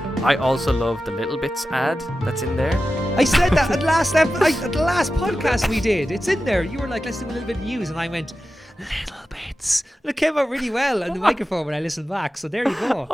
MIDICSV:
0, 0, Header, 1, 9, 480
1, 0, Start_track
1, 0, Tempo, 508475
1, 645, Time_signature, 4, 2, 24, 8
1, 11735, End_track
2, 0, Start_track
2, 0, Title_t, "Violin section"
2, 0, Program_c, 0, 48
2, 2085, Note_on_c, 0, 81, 70
2, 2308, Note_off_c, 0, 81, 0
2, 2328, Note_on_c, 0, 82, 78
2, 2566, Note_off_c, 0, 82, 0
2, 2566, Note_on_c, 0, 84, 98
2, 2796, Note_off_c, 0, 84, 0
2, 2807, Note_on_c, 0, 84, 93
2, 3253, Note_off_c, 0, 84, 0
2, 3282, Note_on_c, 0, 86, 86
2, 3512, Note_off_c, 0, 86, 0
2, 3524, Note_on_c, 0, 86, 97
2, 3747, Note_off_c, 0, 86, 0
2, 3763, Note_on_c, 0, 84, 92
2, 4210, Note_off_c, 0, 84, 0
2, 4240, Note_on_c, 0, 82, 77
2, 5682, Note_off_c, 0, 82, 0
2, 5930, Note_on_c, 0, 81, 85
2, 6037, Note_off_c, 0, 81, 0
2, 6168, Note_on_c, 0, 82, 74
2, 6275, Note_off_c, 0, 82, 0
2, 6403, Note_on_c, 0, 84, 97
2, 6850, Note_off_c, 0, 84, 0
2, 6886, Note_on_c, 0, 91, 91
2, 7365, Note_off_c, 0, 91, 0
2, 7366, Note_on_c, 0, 87, 93
2, 7845, Note_off_c, 0, 87, 0
2, 7849, Note_on_c, 0, 86, 85
2, 8070, Note_off_c, 0, 86, 0
2, 8089, Note_on_c, 0, 84, 82
2, 9767, Note_off_c, 0, 84, 0
2, 11735, End_track
3, 0, Start_track
3, 0, Title_t, "Analog synth lead"
3, 0, Program_c, 1, 81
3, 0, Note_on_c, 1, 69, 101
3, 398, Note_off_c, 1, 69, 0
3, 403, Note_on_c, 1, 70, 105
3, 2046, Note_off_c, 1, 70, 0
3, 2091, Note_on_c, 1, 69, 90
3, 2326, Note_on_c, 1, 70, 91
3, 2340, Note_off_c, 1, 69, 0
3, 2566, Note_on_c, 1, 72, 106
3, 2580, Note_off_c, 1, 70, 0
3, 2799, Note_off_c, 1, 72, 0
3, 2805, Note_on_c, 1, 72, 107
3, 3284, Note_on_c, 1, 74, 107
3, 3298, Note_off_c, 1, 72, 0
3, 3515, Note_off_c, 1, 74, 0
3, 3520, Note_on_c, 1, 74, 109
3, 3746, Note_off_c, 1, 74, 0
3, 3764, Note_on_c, 1, 72, 104
3, 4242, Note_on_c, 1, 70, 99
3, 4256, Note_off_c, 1, 72, 0
3, 5684, Note_off_c, 1, 70, 0
3, 5927, Note_on_c, 1, 69, 90
3, 6035, Note_off_c, 1, 69, 0
3, 6166, Note_on_c, 1, 70, 92
3, 6273, Note_off_c, 1, 70, 0
3, 6406, Note_on_c, 1, 72, 106
3, 6888, Note_on_c, 1, 79, 115
3, 6902, Note_off_c, 1, 72, 0
3, 7369, Note_on_c, 1, 75, 111
3, 7383, Note_off_c, 1, 79, 0
3, 7843, Note_off_c, 1, 75, 0
3, 7849, Note_on_c, 1, 74, 102
3, 8086, Note_on_c, 1, 72, 96
3, 8100, Note_off_c, 1, 74, 0
3, 9765, Note_off_c, 1, 72, 0
3, 11735, End_track
4, 0, Start_track
4, 0, Title_t, "Grand piano"
4, 0, Program_c, 2, 0
4, 0, Control_c, 2, 64, 127
4, 0, Note_on_c, 2, 58, 64
4, 0, Note_on_c, 2, 60, 58
4, 0, Note_on_c, 2, 65, 53
4, 0, Note_on_c, 2, 72, 66
4, 601, Note_off_c, 2, 58, 0
4, 605, Note_off_c, 2, 60, 0
4, 609, Note_off_c, 2, 65, 0
4, 612, Note_off_c, 2, 72, 0
4, 659, Control_c, 2, 64, 0
4, 2554, Note_on_c, 2, 58, 64
4, 2561, Note_on_c, 2, 62, 62
4, 2566, Note_on_c, 2, 43, 65
4, 2566, Note_on_c, 2, 65, 60
4, 2572, Note_on_c, 2, 67, 62
4, 2578, Note_on_c, 2, 74, 76
4, 2717, Control_c, 2, 64, 127
4, 3248, Note_off_c, 2, 43, 0
4, 4442, Note_off_c, 2, 58, 0
4, 4445, Note_off_c, 2, 62, 0
4, 4448, Note_off_c, 2, 65, 0
4, 4451, Note_off_c, 2, 67, 0
4, 4454, Note_off_c, 2, 74, 0
4, 4475, Note_on_c, 2, 58, 65
4, 4481, Note_on_c, 2, 62, 61
4, 4487, Note_on_c, 2, 43, 65
4, 4487, Note_on_c, 2, 65, 57
4, 4492, Note_on_c, 2, 67, 63
4, 4499, Note_on_c, 2, 74, 71
4, 5168, Note_off_c, 2, 43, 0
4, 6362, Note_off_c, 2, 58, 0
4, 6365, Note_off_c, 2, 62, 0
4, 6368, Note_off_c, 2, 65, 0
4, 6371, Note_off_c, 2, 67, 0
4, 6374, Note_off_c, 2, 74, 0
4, 6393, Note_on_c, 2, 58, 70
4, 6399, Note_on_c, 2, 60, 61
4, 6404, Note_on_c, 2, 48, 65
4, 6404, Note_on_c, 2, 63, 59
4, 6410, Note_on_c, 2, 67, 60
4, 6416, Note_on_c, 2, 72, 77
4, 6417, Control_c, 2, 64, 0
4, 6605, Control_c, 2, 64, 127
4, 7087, Note_off_c, 2, 48, 0
4, 8281, Note_off_c, 2, 58, 0
4, 8284, Note_off_c, 2, 60, 0
4, 8287, Note_off_c, 2, 63, 0
4, 8290, Note_off_c, 2, 67, 0
4, 8292, Note_off_c, 2, 72, 0
4, 8311, Note_on_c, 2, 57, 67
4, 8317, Note_on_c, 2, 60, 61
4, 8322, Note_on_c, 2, 63, 58
4, 8327, Note_on_c, 2, 65, 62
4, 8334, Note_on_c, 2, 72, 66
4, 8338, Control_c, 2, 64, 0
4, 8506, Control_c, 2, 64, 127
4, 10200, Note_off_c, 2, 57, 0
4, 10203, Note_off_c, 2, 60, 0
4, 10206, Note_off_c, 2, 63, 0
4, 10208, Note_off_c, 2, 65, 0
4, 10211, Note_off_c, 2, 72, 0
4, 10258, Control_c, 2, 64, 0
4, 11735, End_track
5, 0, Start_track
5, 0, Title_t, "Clean electric guitar"
5, 0, Program_c, 3, 27
5, 43, Note_on_c, 3, 55, 67
5, 126, Note_off_c, 3, 55, 0
5, 163, Note_on_c, 3, 53, 73
5, 246, Note_off_c, 3, 53, 0
5, 523, Note_on_c, 3, 53, 77
5, 606, Note_off_c, 3, 53, 0
5, 2565, Note_on_c, 3, 60, 89
5, 2647, Note_off_c, 3, 60, 0
5, 2804, Note_on_c, 3, 62, 83
5, 2887, Note_off_c, 3, 62, 0
5, 3166, Note_on_c, 3, 62, 85
5, 3248, Note_off_c, 3, 62, 0
5, 3406, Note_on_c, 3, 60, 66
5, 3488, Note_off_c, 3, 60, 0
5, 3527, Note_on_c, 3, 58, 93
5, 3609, Note_off_c, 3, 58, 0
5, 3886, Note_on_c, 3, 55, 77
5, 3968, Note_off_c, 3, 55, 0
5, 4126, Note_on_c, 3, 60, 81
5, 4208, Note_off_c, 3, 60, 0
5, 4366, Note_on_c, 3, 58, 80
5, 4448, Note_off_c, 3, 58, 0
5, 4485, Note_on_c, 3, 58, 100
5, 4567, Note_off_c, 3, 58, 0
5, 4726, Note_on_c, 3, 60, 77
5, 4808, Note_off_c, 3, 60, 0
5, 5085, Note_on_c, 3, 60, 76
5, 5167, Note_off_c, 3, 60, 0
5, 5326, Note_on_c, 3, 58, 81
5, 5408, Note_off_c, 3, 58, 0
5, 5444, Note_on_c, 3, 55, 90
5, 5527, Note_off_c, 3, 55, 0
5, 5804, Note_on_c, 3, 53, 75
5, 5887, Note_off_c, 3, 53, 0
5, 6046, Note_on_c, 3, 58, 81
5, 6128, Note_off_c, 3, 58, 0
5, 6167, Note_on_c, 3, 55, 81
5, 6249, Note_off_c, 3, 55, 0
5, 6406, Note_on_c, 3, 60, 93
5, 6488, Note_off_c, 3, 60, 0
5, 6645, Note_on_c, 3, 63, 78
5, 6727, Note_off_c, 3, 63, 0
5, 7004, Note_on_c, 3, 63, 83
5, 7087, Note_off_c, 3, 63, 0
5, 7242, Note_on_c, 3, 60, 67
5, 7325, Note_off_c, 3, 60, 0
5, 7364, Note_on_c, 3, 58, 90
5, 7447, Note_off_c, 3, 58, 0
5, 7724, Note_on_c, 3, 55, 74
5, 7806, Note_off_c, 3, 55, 0
5, 7965, Note_on_c, 3, 58, 84
5, 8048, Note_off_c, 3, 58, 0
5, 8203, Note_on_c, 3, 55, 76
5, 8286, Note_off_c, 3, 55, 0
5, 8326, Note_on_c, 3, 55, 95
5, 8408, Note_off_c, 3, 55, 0
5, 8565, Note_on_c, 3, 53, 74
5, 8647, Note_off_c, 3, 53, 0
5, 8925, Note_on_c, 3, 57, 78
5, 9007, Note_off_c, 3, 57, 0
5, 9165, Note_on_c, 3, 55, 81
5, 9247, Note_off_c, 3, 55, 0
5, 9284, Note_on_c, 3, 55, 85
5, 9367, Note_off_c, 3, 55, 0
5, 9647, Note_on_c, 3, 53, 69
5, 9729, Note_off_c, 3, 53, 0
5, 9885, Note_on_c, 3, 55, 76
5, 9967, Note_off_c, 3, 55, 0
5, 10005, Note_on_c, 3, 57, 75
5, 10087, Note_off_c, 3, 57, 0
5, 11735, End_track
6, 0, Start_track
6, 0, Title_t, "Analog synth pad"
6, 0, Program_c, 4, 89
6, 2566, Note_on_c, 4, 50, 79
6, 2566, Note_on_c, 4, 58, 73
6, 2567, Note_on_c, 4, 55, 77
6, 2567, Note_on_c, 4, 65, 88
6, 6368, Note_off_c, 4, 50, 0
6, 6368, Note_off_c, 4, 58, 0
6, 6368, Note_off_c, 4, 65, 0
6, 6406, Note_on_c, 4, 63, 90
6, 6407, Note_on_c, 4, 48, 78
6, 6407, Note_on_c, 4, 58, 71
6, 8288, Note_off_c, 4, 55, 0
6, 8307, Note_off_c, 4, 48, 0
6, 8307, Note_off_c, 4, 58, 0
6, 8325, Note_on_c, 4, 53, 70
6, 8326, Note_on_c, 4, 48, 80
6, 8326, Note_on_c, 4, 57, 75
6, 10208, Note_off_c, 4, 63, 0
6, 10226, Note_off_c, 4, 48, 0
6, 10226, Note_off_c, 4, 53, 0
6, 10226, Note_off_c, 4, 57, 0
6, 11735, End_track
7, 0, Start_track
7, 0, Title_t, "Fingered electric bass"
7, 0, Program_c, 5, 33
7, 0, Note_on_c, 5, 29, 93
7, 98, Note_off_c, 5, 29, 0
7, 164, Note_on_c, 5, 29, 100
7, 337, Note_off_c, 5, 29, 0
7, 404, Note_on_c, 5, 29, 82
7, 577, Note_off_c, 5, 29, 0
7, 2567, Note_on_c, 5, 31, 108
7, 2739, Note_off_c, 5, 31, 0
7, 2806, Note_on_c, 5, 31, 105
7, 2979, Note_off_c, 5, 31, 0
7, 3045, Note_on_c, 5, 31, 102
7, 3218, Note_off_c, 5, 31, 0
7, 3287, Note_on_c, 5, 31, 99
7, 3459, Note_off_c, 5, 31, 0
7, 3526, Note_on_c, 5, 31, 106
7, 3699, Note_off_c, 5, 31, 0
7, 3767, Note_on_c, 5, 31, 105
7, 3939, Note_off_c, 5, 31, 0
7, 4007, Note_on_c, 5, 31, 111
7, 4179, Note_off_c, 5, 31, 0
7, 4247, Note_on_c, 5, 29, 83
7, 4419, Note_off_c, 5, 29, 0
7, 4488, Note_on_c, 5, 31, 114
7, 4659, Note_off_c, 5, 31, 0
7, 4727, Note_on_c, 5, 31, 105
7, 4899, Note_off_c, 5, 31, 0
7, 4966, Note_on_c, 5, 31, 101
7, 5138, Note_off_c, 5, 31, 0
7, 5206, Note_on_c, 5, 31, 99
7, 5379, Note_off_c, 5, 31, 0
7, 5445, Note_on_c, 5, 31, 97
7, 5618, Note_off_c, 5, 31, 0
7, 5687, Note_on_c, 5, 31, 104
7, 5859, Note_off_c, 5, 31, 0
7, 5927, Note_on_c, 5, 31, 110
7, 6099, Note_off_c, 5, 31, 0
7, 6167, Note_on_c, 5, 34, 79
7, 6339, Note_off_c, 5, 34, 0
7, 6405, Note_on_c, 5, 36, 117
7, 6578, Note_off_c, 5, 36, 0
7, 6647, Note_on_c, 5, 36, 101
7, 6819, Note_off_c, 5, 36, 0
7, 6886, Note_on_c, 5, 36, 91
7, 7058, Note_off_c, 5, 36, 0
7, 7124, Note_on_c, 5, 36, 101
7, 7297, Note_off_c, 5, 36, 0
7, 7368, Note_on_c, 5, 36, 104
7, 7540, Note_off_c, 5, 36, 0
7, 7608, Note_on_c, 5, 36, 104
7, 7779, Note_off_c, 5, 36, 0
7, 7848, Note_on_c, 5, 36, 99
7, 8019, Note_off_c, 5, 36, 0
7, 8086, Note_on_c, 5, 31, 86
7, 8259, Note_off_c, 5, 31, 0
7, 8325, Note_on_c, 5, 29, 112
7, 8498, Note_off_c, 5, 29, 0
7, 8565, Note_on_c, 5, 29, 101
7, 8737, Note_off_c, 5, 29, 0
7, 8806, Note_on_c, 5, 29, 92
7, 8978, Note_off_c, 5, 29, 0
7, 9045, Note_on_c, 5, 29, 94
7, 9217, Note_off_c, 5, 29, 0
7, 9286, Note_on_c, 5, 29, 102
7, 9458, Note_off_c, 5, 29, 0
7, 9526, Note_on_c, 5, 29, 96
7, 9698, Note_off_c, 5, 29, 0
7, 9767, Note_on_c, 5, 29, 88
7, 9939, Note_off_c, 5, 29, 0
7, 10007, Note_on_c, 5, 31, 82
7, 10179, Note_off_c, 5, 31, 0
7, 11735, End_track
8, 0, Start_track
8, 0, Title_t, "Muted clean electric guitar strokes"
8, 403, Note_on_c, 9, 29, 45
8, 498, Note_off_c, 9, 29, 0
8, 2924, Note_on_c, 9, 29, 49
8, 3018, Note_off_c, 9, 29, 0
8, 3287, Note_on_c, 9, 29, 48
8, 3381, Note_off_c, 9, 29, 0
8, 3766, Note_on_c, 9, 29, 47
8, 3860, Note_off_c, 9, 29, 0
8, 4246, Note_on_c, 9, 29, 49
8, 4341, Note_off_c, 9, 29, 0
8, 4846, Note_on_c, 9, 29, 46
8, 4940, Note_off_c, 9, 29, 0
8, 5207, Note_on_c, 9, 29, 48
8, 5301, Note_off_c, 9, 29, 0
8, 5567, Note_on_c, 9, 29, 47
8, 5661, Note_off_c, 9, 29, 0
8, 5926, Note_on_c, 9, 29, 48
8, 6021, Note_off_c, 9, 29, 0
8, 6765, Note_on_c, 9, 29, 47
8, 6859, Note_off_c, 9, 29, 0
8, 7123, Note_on_c, 9, 29, 49
8, 7218, Note_off_c, 9, 29, 0
8, 7606, Note_on_c, 9, 29, 46
8, 7700, Note_off_c, 9, 29, 0
8, 8085, Note_on_c, 9, 29, 46
8, 8179, Note_off_c, 9, 29, 0
8, 8687, Note_on_c, 9, 29, 46
8, 8781, Note_off_c, 9, 29, 0
8, 9044, Note_on_c, 9, 29, 44
8, 9139, Note_off_c, 9, 29, 0
8, 9405, Note_on_c, 9, 29, 44
8, 9499, Note_off_c, 9, 29, 0
8, 9766, Note_on_c, 9, 29, 43
8, 9860, Note_off_c, 9, 29, 0
8, 11735, End_track
9, 0, Start_track
9, 0, Title_t, "Drums"
9, 160, Note_on_c, 9, 38, 118
9, 161, Note_on_c, 9, 42, 96
9, 254, Note_off_c, 9, 38, 0
9, 256, Note_off_c, 9, 42, 0
9, 401, Note_on_c, 9, 46, 71
9, 496, Note_off_c, 9, 46, 0
9, 643, Note_on_c, 9, 49, 85
9, 644, Note_on_c, 9, 36, 100
9, 738, Note_off_c, 9, 36, 0
9, 738, Note_off_c, 9, 49, 0
9, 1605, Note_on_c, 9, 48, 55
9, 1700, Note_off_c, 9, 48, 0
9, 1728, Note_on_c, 9, 48, 54
9, 1822, Note_off_c, 9, 48, 0
9, 1967, Note_on_c, 9, 47, 63
9, 2061, Note_off_c, 9, 47, 0
9, 2086, Note_on_c, 9, 45, 82
9, 2180, Note_off_c, 9, 45, 0
9, 2327, Note_on_c, 9, 43, 93
9, 2421, Note_off_c, 9, 43, 0
9, 2447, Note_on_c, 9, 43, 87
9, 2541, Note_off_c, 9, 43, 0
9, 2566, Note_on_c, 9, 36, 110
9, 2567, Note_on_c, 9, 49, 99
9, 2661, Note_off_c, 9, 36, 0
9, 2661, Note_off_c, 9, 49, 0
9, 2808, Note_on_c, 9, 42, 72
9, 2902, Note_off_c, 9, 42, 0
9, 3045, Note_on_c, 9, 42, 99
9, 3047, Note_on_c, 9, 38, 121
9, 3048, Note_on_c, 9, 54, 70
9, 3140, Note_off_c, 9, 42, 0
9, 3141, Note_off_c, 9, 38, 0
9, 3142, Note_off_c, 9, 54, 0
9, 3285, Note_on_c, 9, 42, 79
9, 3287, Note_on_c, 9, 36, 99
9, 3379, Note_off_c, 9, 42, 0
9, 3381, Note_off_c, 9, 36, 0
9, 3528, Note_on_c, 9, 42, 87
9, 3622, Note_off_c, 9, 42, 0
9, 3766, Note_on_c, 9, 42, 77
9, 3861, Note_off_c, 9, 42, 0
9, 4005, Note_on_c, 9, 38, 125
9, 4005, Note_on_c, 9, 54, 71
9, 4006, Note_on_c, 9, 42, 94
9, 4099, Note_off_c, 9, 38, 0
9, 4100, Note_off_c, 9, 42, 0
9, 4100, Note_off_c, 9, 54, 0
9, 4245, Note_on_c, 9, 46, 78
9, 4340, Note_off_c, 9, 46, 0
9, 4486, Note_on_c, 9, 42, 77
9, 4487, Note_on_c, 9, 36, 107
9, 4580, Note_off_c, 9, 42, 0
9, 4581, Note_off_c, 9, 36, 0
9, 4728, Note_on_c, 9, 42, 70
9, 4823, Note_off_c, 9, 42, 0
9, 4847, Note_on_c, 9, 42, 57
9, 4942, Note_off_c, 9, 42, 0
9, 4967, Note_on_c, 9, 42, 101
9, 4968, Note_on_c, 9, 38, 107
9, 4970, Note_on_c, 9, 54, 67
9, 5062, Note_off_c, 9, 42, 0
9, 5063, Note_off_c, 9, 38, 0
9, 5064, Note_off_c, 9, 54, 0
9, 5205, Note_on_c, 9, 42, 76
9, 5207, Note_on_c, 9, 36, 103
9, 5299, Note_off_c, 9, 42, 0
9, 5301, Note_off_c, 9, 36, 0
9, 5444, Note_on_c, 9, 36, 97
9, 5449, Note_on_c, 9, 42, 85
9, 5539, Note_off_c, 9, 36, 0
9, 5544, Note_off_c, 9, 42, 0
9, 5686, Note_on_c, 9, 42, 80
9, 5781, Note_off_c, 9, 42, 0
9, 5922, Note_on_c, 9, 38, 118
9, 5923, Note_on_c, 9, 54, 70
9, 5924, Note_on_c, 9, 42, 103
9, 6017, Note_off_c, 9, 38, 0
9, 6017, Note_off_c, 9, 54, 0
9, 6018, Note_off_c, 9, 42, 0
9, 6163, Note_on_c, 9, 46, 81
9, 6167, Note_on_c, 9, 36, 93
9, 6257, Note_off_c, 9, 46, 0
9, 6261, Note_off_c, 9, 36, 0
9, 6404, Note_on_c, 9, 42, 82
9, 6405, Note_on_c, 9, 36, 107
9, 6498, Note_off_c, 9, 42, 0
9, 6499, Note_off_c, 9, 36, 0
9, 6645, Note_on_c, 9, 42, 68
9, 6740, Note_off_c, 9, 42, 0
9, 6764, Note_on_c, 9, 42, 60
9, 6858, Note_off_c, 9, 42, 0
9, 6884, Note_on_c, 9, 42, 96
9, 6885, Note_on_c, 9, 38, 108
9, 6886, Note_on_c, 9, 54, 70
9, 6978, Note_off_c, 9, 42, 0
9, 6979, Note_off_c, 9, 38, 0
9, 6980, Note_off_c, 9, 54, 0
9, 7007, Note_on_c, 9, 42, 43
9, 7102, Note_off_c, 9, 42, 0
9, 7121, Note_on_c, 9, 42, 77
9, 7124, Note_on_c, 9, 36, 102
9, 7215, Note_off_c, 9, 42, 0
9, 7219, Note_off_c, 9, 36, 0
9, 7366, Note_on_c, 9, 42, 89
9, 7461, Note_off_c, 9, 42, 0
9, 7604, Note_on_c, 9, 42, 80
9, 7698, Note_off_c, 9, 42, 0
9, 7842, Note_on_c, 9, 38, 127
9, 7842, Note_on_c, 9, 54, 67
9, 7843, Note_on_c, 9, 42, 96
9, 7936, Note_off_c, 9, 38, 0
9, 7937, Note_off_c, 9, 54, 0
9, 7938, Note_off_c, 9, 42, 0
9, 8083, Note_on_c, 9, 46, 78
9, 8178, Note_off_c, 9, 46, 0
9, 8324, Note_on_c, 9, 36, 111
9, 8324, Note_on_c, 9, 42, 81
9, 8418, Note_off_c, 9, 42, 0
9, 8419, Note_off_c, 9, 36, 0
9, 8567, Note_on_c, 9, 42, 65
9, 8661, Note_off_c, 9, 42, 0
9, 8804, Note_on_c, 9, 42, 94
9, 8805, Note_on_c, 9, 38, 109
9, 8806, Note_on_c, 9, 54, 67
9, 8898, Note_off_c, 9, 42, 0
9, 8899, Note_off_c, 9, 38, 0
9, 8901, Note_off_c, 9, 54, 0
9, 9040, Note_on_c, 9, 42, 79
9, 9043, Note_on_c, 9, 36, 104
9, 9134, Note_off_c, 9, 42, 0
9, 9138, Note_off_c, 9, 36, 0
9, 9284, Note_on_c, 9, 38, 58
9, 9378, Note_off_c, 9, 38, 0
9, 9524, Note_on_c, 9, 48, 74
9, 9618, Note_off_c, 9, 48, 0
9, 9645, Note_on_c, 9, 48, 65
9, 9739, Note_off_c, 9, 48, 0
9, 9763, Note_on_c, 9, 47, 89
9, 9857, Note_off_c, 9, 47, 0
9, 10003, Note_on_c, 9, 43, 102
9, 10098, Note_off_c, 9, 43, 0
9, 10124, Note_on_c, 9, 43, 94
9, 10218, Note_off_c, 9, 43, 0
9, 11735, End_track
0, 0, End_of_file